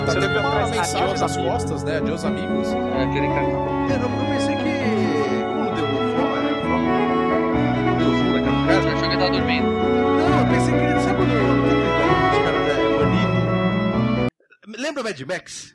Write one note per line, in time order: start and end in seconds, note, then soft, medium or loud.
0.03 0.54 F#2 soft
0.03 1.73 A4 soft
0.03 0.55 F5 medium
0.18 0.38 C#3 soft
0.30 0.50 A4 soft
0.43 0.62 C#4 soft
0.54 1.03 F#2 soft
0.54 1.52 F#5 soft
0.69 0.87 C#3 soft
0.81 0.99 A4 soft
0.93 1.12 C#4 soft
1.04 1.51 F#2 soft
1.16 1.36 C#3 soft
1.29 1.48 A4 soft
1.40 1.60 C#4 soft
1.53 1.99 F#2 soft
1.65 1.84 C#3 soft
1.77 1.96 A4 soft
1.89 2.01 C#4 soft
2.00 2.24 F#2 soft
2.00 2.08 A3 medium
2.00 2.96 F#5 soft
2.23 2.31 G#3 medium
2.23 2.46 F#4 soft
2.23 2.46 C#5 soft
2.47 2.72 A3 medium
2.47 2.69 C#4 soft
2.47 2.69 F#4 soft
2.47 2.70 C#5 soft
2.70 2.96 B3 medium
2.70 2.92 F#4 soft
2.70 2.92 C#5 soft
2.94 3.17 C#2 soft
2.94 3.17 C#4 medium
2.94 3.89 A5 soft
3.18 3.32 D4 medium
3.18 3.39 F#4 soft
3.18 3.39 C#5 soft
3.30 3.40 E4 medium
3.41 3.62 C#4 soft
3.41 3.49 D4 soft
3.41 3.63 F#4 soft
3.41 3.63 C#5 soft
3.65 3.90 C#4 medium
3.65 3.86 F#4 soft
3.65 3.86 C#5 soft
3.87 4.10 G#2 soft
3.87 4.12 B3 medium
3.87 4.82 G#5 soft
4.10 4.21 C#4 medium
4.10 4.32 F4 soft
4.10 4.32 C#5 soft
4.22 4.33 D4 soft
4.34 4.42 C#4 medium
4.34 4.55 C#4 soft
4.34 4.55 F4 soft
4.34 4.56 C#5 soft
4.58 4.66 B3 medium
4.58 4.79 F4 soft
4.58 4.79 C#5 soft
4.81 5.03 A2 soft
4.81 5.05 A3 medium
4.81 5.72 F#5 soft
5.03 5.29 C#4 medium
5.03 5.25 F#4 soft
5.03 5.25 A4 soft
5.27 5.74 A3 medium
5.27 5.47 C#4 soft
5.27 5.48 F#4 soft
5.27 5.48 A4 soft
5.50 5.70 F#4 soft
5.50 5.70 A4 soft
5.71 5.94 A2 soft
5.71 5.94 C#4 medium
5.71 6.17 E5 soft
5.94 6.20 B3 medium
5.94 6.15 E4 soft
5.94 6.16 A4 soft
6.18 6.38 C#4 soft
6.18 6.41 C#4 medium
6.18 6.38 E4 soft
6.18 6.39 A4 soft
6.18 6.66 E5 soft
6.40 6.50 D4 medium
6.40 6.61 E4 soft
6.40 6.61 A4 soft
6.63 6.85 E2 soft
6.63 6.85 E4 medium
6.63 7.08 C#5 soft
6.85 7.05 E4 soft
6.85 6.99 F#4 medium
6.85 7.06 A4 soft
6.98 7.07 G#4 medium
7.08 7.28 C#4 soft
7.08 7.28 E4 soft
7.08 7.32 F#4 medium
7.08 7.29 A4 soft
7.08 7.52 C#5 soft
7.30 7.51 E4 soft
7.30 7.52 E4 medium
7.30 7.51 A4 soft
7.53 7.75 B1 medium
7.53 7.75 D4 medium
7.53 7.99 F#5 soft
7.75 7.95 E4 soft
7.75 7.80 E4 medium
7.75 7.96 G#4 soft
7.86 7.91 F#4 medium
7.98 8.18 B3 soft
7.98 8.20 E4 medium
7.98 8.19 E4 soft
7.98 8.19 G#4 soft
7.98 8.43 E5 medium
8.21 8.29 D4 medium
8.21 8.42 E4 soft
8.21 8.42 G#4 soft
8.43 8.66 C#2 soft
8.43 8.67 C#4 medium
8.43 8.89 E5 soft
8.66 8.87 E4 soft
8.66 8.90 E4 medium
8.66 8.87 A4 soft
8.89 9.10 A3 soft
8.89 9.37 C#4 medium
8.89 9.10 E4 soft
8.89 9.10 A4 soft
8.89 9.35 C#5 soft
9.12 9.33 E4 soft
9.12 9.33 A4 soft
9.36 9.58 F#2 medium
9.36 9.60 B3 medium
9.36 10.22 F#5 medium
9.58 9.83 A3 medium
9.58 9.79 F#4 soft
9.58 9.79 A4 soft
9.81 10.03 B3 medium
9.81 10.02 C#4 soft
9.81 10.02 F#4 soft
9.81 10.02 A4 soft
10.03 10.26 C#4 medium
10.03 10.25 F#4 soft
10.03 10.25 A4 soft
10.27 10.49 B1 medium
10.27 10.35 D4 medium
10.27 10.71 F#5 soft
10.49 10.57 E4 medium
10.49 10.70 F#4 soft
10.49 10.71 B4 soft
10.72 10.92 D4 soft
10.72 10.80 D4 medium
10.72 10.93 F#4 soft
10.72 10.93 B4 soft
10.72 11.17 F#5 medium
10.95 11.00 C#4 medium
10.95 11.16 F#4 soft
10.95 11.16 B4 soft
11.07 11.12 B3 medium
11.17 11.40 B1 medium
11.17 11.41 D4 medium
11.17 11.62 E5 medium
11.40 11.65 C#4 medium
11.40 11.61 G#4 soft
11.40 11.61 B4 soft
11.63 11.86 D4 medium
11.63 11.83 E4 soft
11.63 11.84 G#4 soft
11.63 11.84 B4 soft
11.63 12.08 E5 medium
11.86 12.10 E4 medium
11.86 12.06 G#4 soft
11.86 12.07 B4 soft
12.08 12.31 A1 medium
12.08 12.31 F#4 medium
12.08 12.99 E5 soft
12.32 12.40 G#4 medium
12.32 12.52 A4 soft
12.32 12.52 C#5 soft
12.54 12.75 E4 soft
12.54 12.62 F#4 medium
12.54 12.75 A4 soft
12.54 12.75 C#5 soft
12.77 12.89 E4 medium
12.77 12.98 A4 soft
12.77 12.98 C#5 soft
12.90 12.95 C#4 medium
13.01 13.23 A#1 medium
13.01 13.25 F#3 medium
13.01 13.43 E5 medium
13.23 13.49 E3 medium
13.23 13.44 F#4 soft
13.23 13.44 C#5 soft
13.46 13.71 F#3 medium
13.46 13.67 E4 soft
13.46 13.67 F#4 soft
13.46 13.68 C#5 soft
13.46 13.95 E5 soft
13.69 13.93 G#3 medium
13.69 13.90 F#4 soft
13.69 13.91 C#5 soft
13.93 14.16 B1 medium
13.93 14.16 A3 medium
13.93 14.29 D5 soft
14.17 14.26 B3 medium
14.17 14.29 F#4 soft
14.17 14.29 B4 soft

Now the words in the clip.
Tá Você até com uma atrás? mensagem Adiós, nas amigo. costas, né? Adiós, amigos. É, aquele cara tava morto. Eu, eu pensei que. Como não deu fo é, foco, não? É? Não deu zoom na cara do cara? Você achou que ele tava dormindo? Não, eu pensei que. ele- Sabe quando. Não tem aqueles bagulho que os caras é, é banido? Lembra Mad Max?